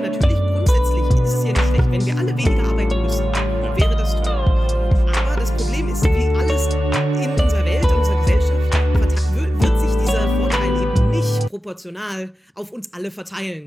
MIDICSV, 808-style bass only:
0, 0, Header, 1, 2, 480
1, 0, Start_track
1, 0, Tempo, 895522
1, 1315, Time_signature, 4, 2, 24, 8
1, 6156, End_track
2, 0, Start_track
2, 0, Title_t, "808-style bass"
2, 0, Program_c, 0, 38
2, 113, Note_on_c, 0, 42, 99
2, 344, Note_off_c, 0, 42, 0
2, 357, Note_on_c, 0, 35, 105
2, 586, Note_off_c, 0, 35, 0
2, 594, Note_on_c, 0, 47, 94
2, 825, Note_off_c, 0, 47, 0
2, 836, Note_on_c, 0, 35, 109
2, 951, Note_off_c, 0, 35, 0
2, 956, Note_on_c, 0, 47, 99
2, 1301, Note_off_c, 0, 47, 0
2, 1315, Note_on_c, 0, 33, 113
2, 2014, Note_off_c, 0, 33, 0
2, 2032, Note_on_c, 0, 33, 106
2, 2379, Note_off_c, 0, 33, 0
2, 2395, Note_on_c, 0, 33, 97
2, 2625, Note_off_c, 0, 33, 0
2, 2636, Note_on_c, 0, 33, 101
2, 3214, Note_off_c, 0, 33, 0
2, 3235, Note_on_c, 0, 38, 106
2, 3717, Note_on_c, 0, 50, 95
2, 3725, Note_off_c, 0, 38, 0
2, 3944, Note_off_c, 0, 50, 0
2, 3952, Note_on_c, 0, 38, 101
2, 4184, Note_off_c, 0, 38, 0
2, 4197, Note_on_c, 0, 38, 109
2, 4426, Note_off_c, 0, 38, 0
2, 4434, Note_on_c, 0, 38, 101
2, 4665, Note_off_c, 0, 38, 0
2, 4680, Note_on_c, 0, 38, 107
2, 4793, Note_off_c, 0, 38, 0
2, 4796, Note_on_c, 0, 38, 96
2, 5141, Note_off_c, 0, 38, 0
2, 5157, Note_on_c, 0, 33, 115
2, 5854, Note_off_c, 0, 33, 0
2, 5874, Note_on_c, 0, 45, 106
2, 6156, Note_off_c, 0, 45, 0
2, 6156, End_track
0, 0, End_of_file